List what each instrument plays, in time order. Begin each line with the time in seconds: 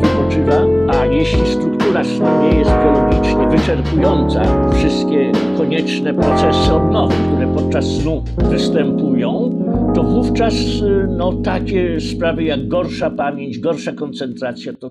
Already playing: fingered electric bass F1, ambient pad D#3 A3 F4, tine electric piano G3 C4 D#4 F4 A4
0.03 upright piano C5, finger snap, snare, closed hi-hat
0.47 upright piano A4, closed hi-hat
0.91 fingered electric bass G#1, ambient pad B2 G#3 F#4, upright piano B4, closed hi-hat
1.19 closed hi-hat
1.33 tine electric piano G#3 B3 D#4, kick
1.38 tine electric piano F#4 B4, closed hi-hat
1.80 finger snap, snare, closed hi-hat
2.21 tine electric piano G#3 B3 D#4, open hi-hat
2.26 tine electric piano F#4 A#4
2.51 kick
2.66 fingered electric bass G#1, tine electric piano G#3 B3 D#4, kick, closed hi-hat
2.71 tine electric piano F#4 A#4
2.94 closed hi-hat
3.12 kick, closed hi-hat
3.36 tine electric piano G#3 B3 D#4
3.42 tine electric piano F#4 G#4
3.57 fingered electric bass D2, snare, closed hi-hat
3.84 snare
3.96 tine electric piano F#3 C4 D4
4.02 tine electric piano E4 A4, closed hi-hat
4.41 fingered electric bass C#2, tine electric piano F#3 B3 C#4, kick
4.46 tine electric piano D#4 G#4, closed hi-hat
4.72 kick
4.91 closed hi-hat
5.33 snare, closed hi-hat
5.77 closed hi-hat
6.18 fingered electric bass F1, tine electric piano F3 A3 C4
6.22 tine electric piano D#4 F4, closed hi-hat
6.31 tine electric piano G4
6.64 kick, closed hi-hat
7.10 snare, closed hi-hat
7.57 closed hi-hat
7.98 fingered electric bass A#1, closed hi-hat
8.26 closed hi-hat
8.38 tine electric piano F3 G#3 A#3, kick
8.43 tine electric piano B3 G#4, closed hi-hat
8.49 tine electric piano C#4
9.60 tine electric piano F#3
9.67 tine electric piano A#3
9.74 fingered electric bass G#1, tine electric piano B3
9.81 tine electric piano D#4
9.88 tine electric piano G#4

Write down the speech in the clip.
wypoczywa, a jeśli struktura snu nie jest biologicznie wyczerpująca, wszystkie konieczne procesy odnowy, które podczas snu występują, to wówczas y, no, takie sprawy jak gorsza pamięć, gorsza koncentracja, to,